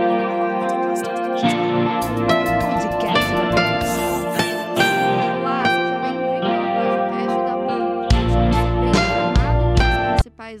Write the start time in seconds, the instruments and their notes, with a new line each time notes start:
Already playing: clean electric guitar F3 G3 A#3 C4 F4 G4, analog synth pad F4 C5 G5, koto C5
0.19 clean electric guitar G4
0.61 clean electric guitar C4
1.03 clean electric guitar A#3
1.42 clean electric guitar A#2 D3 F3 A#3 D4 A4, analog synth pad D5 A5
1.86 clean electric guitar A#3 D4 A4
1.90 clean electric guitar F3
2.28 clean electric guitar F4, koto E5
2.69 clean electric guitar D4
3.08 clean electric guitar F3 A3 A#3
3.15 clean electric guitar D4 A4, koto D5
3.53 clean electric guitar F4, koto F5
3.94 clean electric guitar D4
4.36 clean electric guitar A3, koto A5
4.77 clean electric guitar C3 F3 G3 A#3 F4 G4, analog synth pad F4 C5 G5, koto G5
5.18 clean electric guitar C4 F4 G4
5.22 clean electric guitar A#3
5.61 clean electric guitar G4
5.65 koto G5
6.02 clean electric guitar C4
6.42 clean electric guitar G3 A#3
6.48 clean electric guitar F4 G4
6.86 clean electric guitar G4
7.28 clean electric guitar C4
7.69 clean electric guitar A#3
8.10 fingered electric bass A#1, clean electric guitar A#2 D3 F3 A#3 D4 A4, analog synth pad D5 A5, kick, closed hi-hat
8.51 clean electric guitar A#3 D4 A4, closed hi-hat
8.56 clean electric guitar F3
8.93 clean electric guitar F4, koto F5, snare, closed hi-hat
9.35 fingered electric bass A#1, clean electric guitar D4, kick, closed hi-hat
9.75 clean electric guitar F3 A3 A#3, kick, closed hi-hat
9.80 clean electric guitar D4 A4, koto G5